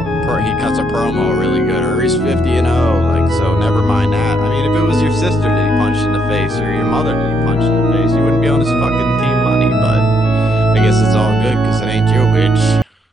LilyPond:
<<
  \new Staff \with { instrumentName = "Pipe organ" } { \time 3/4 \key gis \phrygian \tempo 4 = 56 gis'4 fis'4 e'4 | b'4. a'8 gis'4 | g'4 e'4 dis''4 | e''4 fis''2 | }
  \new Staff \with { instrumentName = "Pipe organ" } { \clef bass \time 3/4 \key gis \phrygian << { dis,16 gis16 bis16 gis16 fis16 bis16 gis16 fis16 e,16 gis16 cis'16 gis16 | gis,16 dis'16 b16 dis16 gis16 dis'16 b16 dis16 dis'16 b16 dis'16 dis16 | ais,16 dis'16 cis'16 dis16 ais16 dis'16 cis'16 dis16 b,16 b'16 gis'16 dis'16 | a,16 a'16 cis'16 a16 fis16 cis'16 a'16 cis'16 a,16 a'16 dis'16 cis'16 | } \\ { dis,,2 e,,4 | gis,,2. | ais,,2 b,,4 | a,,2 a,,4 | } >> }
>>